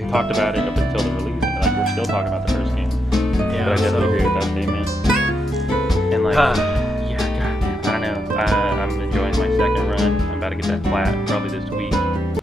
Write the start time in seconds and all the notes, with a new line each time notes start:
Already playing: G1 G3 B3 F4 A4
0.12 E5, closed hi-hat
0.33 B3 F4 A4, cross-stick, closed hi-hat
0.38 D5
0.55 E3 B3 D4 E5, kick, closed hi-hat
0.76 C2 C3, kick, closed hi-hat
0.80 D5
0.98 E3 B3 D4, cross-stick, closed hi-hat
1.19 closed hi-hat
1.40 G5, kick, closed hi-hat
1.62 G2 E3 B3 D4 F#5, kick, cross-stick, closed hi-hat
1.83 G5, closed hi-hat
2.05 closed hi-hat
2.09 E5
2.26 kick, closed hi-hat
2.47 B1 B2 A3 C4 D#4, kick, cross-stick, closed hi-hat
2.69 closed hi-hat
2.90 closed hi-hat
3.12 A3 C4 D#4, kick, cross-stick, closed hi-hat
3.33 F#2 F#3, kick, closed hi-hat
3.39 D#5
3.55 closed hi-hat
3.59 F#4
3.76 A3 C4 D#4, cross-stick, closed hi-hat
3.81 A4
3.98 C5, kick, closed hi-hat
4.19 E2 E3 G3 D4 F#4, kick, closed hi-hat
4.24 B4
4.40 G3 D4 F#4, cross-stick, closed hi-hat
4.62 closed hi-hat
4.68 D5
4.83 C5, kick, closed hi-hat
5.04 C#2 C#3 G#3 B3 F4, kick, cross-stick, closed hi-hat
5.09 C#5
5.26 F4, closed hi-hat
5.47 closed hi-hat
5.52 G#4
5.68 C4 E4 A4 B4, kick, closed hi-hat
5.90 F#2 F#3, kick, cross-stick, closed hi-hat
5.95 A4
6.11 closed hi-hat
6.32 closed hi-hat
6.54 A3 D#4 G4 D#5, kick, cross-stick, closed hi-hat
6.75 B1 B2, kick, closed hi-hat
6.97 closed hi-hat
7.19 A3 D#4 G4, cross-stick, closed hi-hat
7.40 kick, closed hi-hat
7.44 G4
7.61 E2 E3 G3 D4 F#4, kick, closed hi-hat
7.65 G4
7.83 G3 D4 F#4, cross-stick, closed hi-hat
7.87 D5
8.04 closed hi-hat
8.25 closed hi-hat
8.30 C5
8.46 B1 B2 G3 D4, kick, cross-stick, closed hi-hat
8.51 B4
8.68 G4, closed hi-hat
8.90 closed hi-hat
9.11 A3 D4 F4 G4, kick, closed hi-hat
9.33 B1 B2 A4, kick, cross-stick, closed hi-hat
9.54 closed hi-hat
9.59 B4
9.76 A3 D4 F4 G4, closed hi-hat
9.97 G#3 D4 G#4, cross-stick, closed hi-hat
10.19 E2 E3, kick, closed hi-hat
10.41 closed hi-hat
10.62 G#3 D4 F4, cross-stick, closed hi-hat
10.84 G3 C4 D4 F#4, kick, closed hi-hat
11.05 A1 A2 G4, kick, closed hi-hat
11.26 G3 C4 D4 D5, cross-stick, closed hi-hat
11.48 closed hi-hat
11.70 C5, closed hi-hat
11.91 E2 E3 G3 C4 D4 B4, kick, cross-stick, closed hi-hat
12.13 G4, closed hi-hat
12.34 closed hi-hat